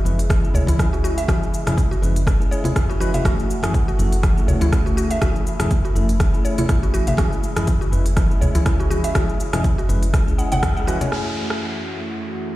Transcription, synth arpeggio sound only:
0.55 C#5
0.69 E4
0.93 F#4
1.04 F#4
1.18 E5
1.28 F#4
1.91 F#4
2.51 C#5
2.65 E4
2.90 F#4
3.00 F#4
3.14 E5
3.25 F#4
3.88 F#4
4.48 C#5
4.62 E4
4.86 F#4
4.97 F#4
5.11 E5
5.22 F#4
5.85 F#4
6.45 C#5
6.59 E4
6.83 F#4
6.94 F#4
7.08 E5
7.18 F#4
7.81 F#4
8.41 C#5
8.55 E4
8.80 F#4
8.90 F#4
9.04 E5
9.15 F#4
9.78 F#4
10.38 F#5
10.52 F#5
10.77 F#5
10.87 F#4
11.01 C#5

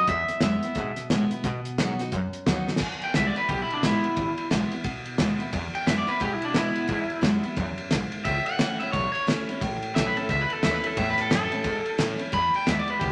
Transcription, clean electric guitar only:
0.09 E5
0.43 E5
3.04 G5
3.15 E5
3.27 D5
3.38 B4
3.49 G4
3.62 E4
3.73 D4
3.84 E4
5.75 G5
5.87 E5
5.98 D5
6.08 B4
6.22 G4
6.33 E4
6.45 D4
6.56 E4
8.25 E5
8.47 F#5
8.80 E5
8.92 C#5
9.12 C#5
9.95 E5
10.07 B4
10.17 A4
10.30 E5
10.41 B4
10.53 A4
10.64 E5
10.74 B4
10.86 A4
10.97 E5
11.10 B4
11.21 A4
11.32 A4
12.34 B5
12.56 G5
12.69 E5
12.79 D5
12.90 B4
12.99 G4

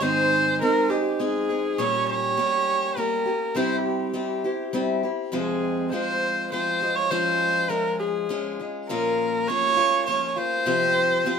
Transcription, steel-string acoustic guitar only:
0.00 G#2 D#3 G#3 C4 D#4 G#4
0.61 G#3 C4 D#4 G#4
0.90 G#3 C4 D#4 G#4
1.19 G#3 C4 D#4 G#4
1.49 G#3 C4 D#4 G#4
1.78 A#2 G3 A#3 C#4 G4
2.37 G3 A#3 C#4 G4
2.96 G3 A#3 C#4 G4
3.26 A#3 C#4 G4
3.55 C3 G3 C4 E4 G4
4.13 G3 C4 E4 G4
4.44 C4 E4 G4
4.73 G3 C4 E4 G4
5.03 C4 E4 G4
5.32 F2 C3 F3 G#3 C4 F4
5.92 F3 G#3 C4 F4
6.52 F3 G#3 C4 F4
6.81 F3 G#3 C4 F4
7.11 F3 G#3 C#4 F4
7.69 F3 G#3 C#4 F4
8.29 F3 G#3 C#4 F4
8.59 G#3 C#4 F4
8.89 A#2 F3 A#3 C#4 F4
9.48 F3 A#3 C#4 F4
9.77 A#3 C#4 F4
10.07 F3 A#3 C#4 F4
10.36 A#3 C#4 F4
10.66 C3 F3 C4 F4 G4
11.24 F3 C4 F4 G4

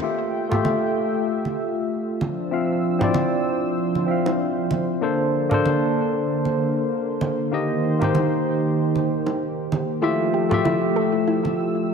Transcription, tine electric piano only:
0.01 A3 F4 G4 E5
0.49 A3 F4 G4
0.54 E5
2.51 C4 F4 E5 F5
2.99 C4 E4 F4
3.04 D5
4.06 C4 F4 E5
4.11 F5
5.01 A#3 D4 A4 C5
5.49 A#3 D4 A4
5.54 C5
7.52 A#3 D#4 G4 D#5
7.99 A#3 D#4 G4
8.04 C5
10.02 A3 F4 G4 E5
10.49 A3 F4 G4
10.54 E5

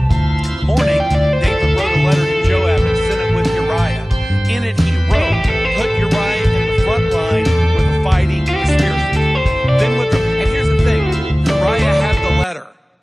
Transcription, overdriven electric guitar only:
Already playing: A5
0.81 D5
1.00 G5
1.15 D5
1.33 C5
1.47 A4
1.80 A4
5.15 E4
5.32 G4
5.48 A4
5.65 C5
5.81 A4
6.14 A4
8.49 G4
8.69 D4
8.83 G4
9.17 A4
9.35 C5
9.69 D5
9.84 A4
11.50 D5
11.68 A4
11.82 D5
12.01 A4
12.17 A4

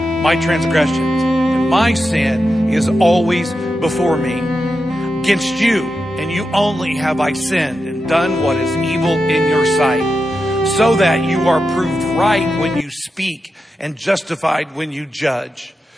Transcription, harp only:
Already playing: E2 G3 G4
0.16 E3
0.49 C4
0.82 G3
1.13 C4
1.46 G3
1.78 F2
2.10 E3
2.44 A3 C4
2.78 G2
3.12 F3
3.48 G3 B3
3.83 C2
4.19 E3
4.54 C4
4.89 G3
5.23 C4
5.60 G3
5.95 G2
6.30 E3
6.65 C4
7.00 G3
7.36 C4
7.70 G3
8.04 C2
8.38 G2
8.74 E3
9.09 C4
9.40 G3
9.71 C4
10.01 C2
10.31 G2
10.60 E3
10.91 C4
11.22 G3
11.54 C4
11.83 B1
12.15 B2
12.45 F3
12.75 D4

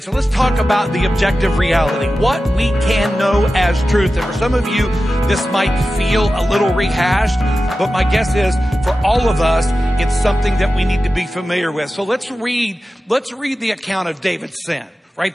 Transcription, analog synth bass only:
0.12 F#1
0.57 C#2
1.00 F#1
1.29 F#1
1.73 F#1
2.16 F#1
2.45 B1
2.90 F#1
3.33 B1
3.62 B1
4.06 B1
4.50 B1
4.78 F#1
5.23 C#2
5.66 F#1
5.95 F#1
6.40 F#1
6.83 F#1
7.12 B1
7.56 F#1
7.99 B1
8.28 B1
8.72 B1
9.16 F#1

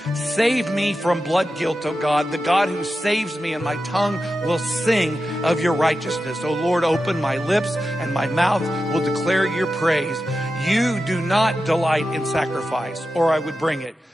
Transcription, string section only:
0.03 F3 D4 E4
1.87 A4
3.59 B2 A3 D#4
6.91 E3 G3 D4
10.25 C3 E4

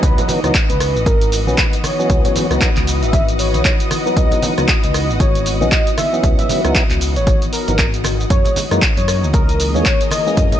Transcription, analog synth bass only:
0.03 C#2
0.44 C#2
0.70 C#2
0.96 G#1
1.47 B1
2.10 C#2
2.51 C#2
2.77 C#2
3.02 G#1
3.54 B1
4.17 C#2
4.58 C#2
4.83 C#2
5.09 G#1
5.61 B1
6.23 C#2
6.64 C#2
6.90 C#2
7.16 G#1
7.68 G#1
8.30 F#2
8.71 F#2
8.97 F#2
9.23 C#2
9.75 E2
10.37 F#2

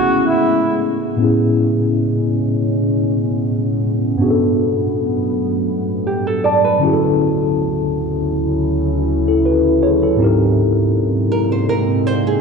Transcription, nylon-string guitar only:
6.07 G4
6.27 A4
6.44 D5
6.64 B4
11.32 A#4
11.52 C5
11.69 A#4
12.07 C5
12.27 G#4

